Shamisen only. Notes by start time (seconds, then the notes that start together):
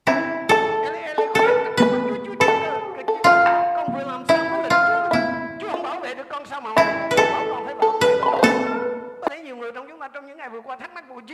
0.08 E4
0.51 A4
1.18 A4
1.39 B4
1.82 B4
2.40 B4
2.48 A4
3.08 A4
3.27 F4
4.30 E4
4.72 F4
5.11 E4
5.74 F4
6.77 E4
7.19 A4
7.82 A4
8.23 B5 C6
8.28 A5
8.33 E5 F5
8.39 C5
8.43 B4